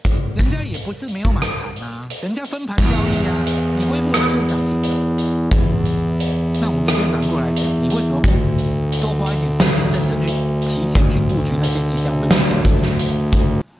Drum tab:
CC |----------------|x---------------|----------------|----------------|
HH |x-x-x-x-x-x-x-x-|--x-x-x-x-x-x-x-|x-x-x-x-x-x-x-x-|x-x-x-x-x-x-x-x-|
SD |--------r-------|--------r-------|--------r-------|--------o-------|
BD |o-o----o--------|o---------------|o---------------|o---------------|

CC |----------------|
HH |x-x-x-x-x-x-x-x-|
SD |--------o--o----|
BD |o---------o---o-|